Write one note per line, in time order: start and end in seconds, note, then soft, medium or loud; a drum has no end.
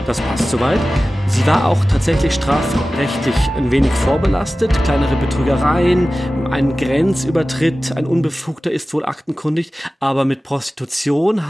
0.00 0.15 C2 medium
0.00 1.32 G4 medium
0.00 1.32 C5 medium
0.00 muted overdriven electric guitar stroke soft
0.17 0.36 C2 loud
0.17 0.31 C3 medium
0.17 0.32 A#3 medium
0.17 0.32 D4 medium
0.17 0.32 E4 loud
0.17 snare soft
0.17 ride medium
0.38 0.71 E2 medium
0.38 muted overdriven electric guitar stroke soft
0.38 snare loud
0.38 ride medium
0.58 0.79 C3 medium
0.58 0.79 A#3 medium
0.58 0.78 D4 medium
0.58 0.78 E4 medium
0.74 0.94 E2 medium
0.74 0.93 E3 medium
0.74 0.93 G3 medium
0.74 0.93 A#3 medium
0.74 0.93 D4 medium
0.74 snare soft
0.74 ride medium
0.85 0.94 C3 medium
0.85 0.95 A#3 medium
0.85 0.95 D4 medium
0.85 0.95 E4 loud
0.96 1.50 G2 medium
0.96 muted overdriven electric guitar stroke soft
0.96 kick loud
0.96 snare soft
0.96 ride medium
1.33 snare soft
1.33 ride medium
1.42 1.59 C3 medium
1.42 1.59 A#3 medium
1.42 1.59 D4 medium
1.42 1.59 E4 medium
1.53 1.87 G2 medium
1.53 snare loud
1.53 ride medium
1.71 muted overdriven electric guitar stroke soft
1.91 2.11 G2 medium
1.91 kick medium
1.91 snare soft
1.91 ride medium
2.11 2.47 C2 medium
2.11 2.46 D#3 medium
2.11 2.47 F#3 medium
2.11 2.47 A3 medium
2.11 2.47 C#4 medium
2.11 kick loud
2.11 ride medium
2.31 muted overdriven electric guitar stroke soft
2.49 2.71 C2 loud
2.49 2.65 C3 medium
2.49 3.87 E3 medium
2.49 3.87 G3 medium
2.49 2.65 A#3 medium
2.49 3.87 A#3 medium
2.49 2.65 D4 medium
2.49 3.87 D4 medium
2.49 2.65 E4 medium
2.49 snare soft
2.49 ride medium
2.72 3.32 E2 medium
2.72 muted overdriven electric guitar stroke soft
2.72 snare loud
2.72 ride medium
2.77 3.37 C6 loud
2.93 3.17 C3 medium
2.93 3.17 A#3 medium
2.93 3.16 D4 medium
2.93 3.16 E4 medium
3.13 snare soft
3.13 ride medium
3.24 3.35 C3 medium
3.24 3.36 A#3 medium
3.24 3.36 D4 medium
3.24 3.36 E4 loud
3.35 3.73 C2 medium
3.35 3.39 G#5 medium
3.35 muted overdriven electric guitar stroke soft
3.35 kick loud
3.39 4.01 A5 loud
3.78 3.99 C2 medium
3.78 snare medium
3.91 4.09 C3 medium
3.91 4.09 A#3 medium
3.91 4.09 D4 medium
3.91 4.09 E4 medium
4.02 4.42 F2 medium
4.02 mid tom medium
4.07 4.69 C5 medium
4.07 4.71 E5 loud
4.25 muted overdriven electric guitar stroke medium
4.25 kick medium
4.46 4.68 F2 medium
4.64 7.85 C3 medium
4.64 7.88 A#3 medium
4.70 7.87 C2 medium
4.70 8.20 C3 medium
4.70 8.22 A#3 medium
4.70 7.91 D4 medium
4.70 8.23 E4 loud
4.70 7.94 E4 medium
4.70 kick loud
4.74 8.24 A4 loud
4.74 7.98 A4 medium
5.40 8.58 C5 soft
5.48 8.66 E5 soft
5.56 8.73 A5 soft
5.65 8.82 C6 soft
5.76 8.93 E6 soft
5.86 9.03 A6 soft
5.97 9.15 C7 soft